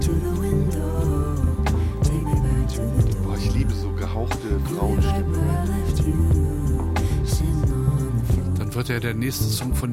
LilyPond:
\new Staff \with { instrumentName = "Fingered electric bass" } { \clef bass \time 4/4 \key d \lydian \tempo 4 = 98 d,16 r8 d16 r8 d,8 r16 e,16 d,16 e,16 r16 d16 r16 gis,,16 | a,,16 r8 a,16 r8 a,,8 r4 r16 cis,16 r16 cis,16 | d,16 r8 d16 r8 d,8 e,8 r16 d,16 e,8 d,16 r16 | d,16 r8 d16 r8 fis,8 r4 r16 a,16 r16 cis,16 | }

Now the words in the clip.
to the window. Take me back to the door. Boah, ich liebe so gehauchte Frauenstimmen. Dann wird ja der nächste Song von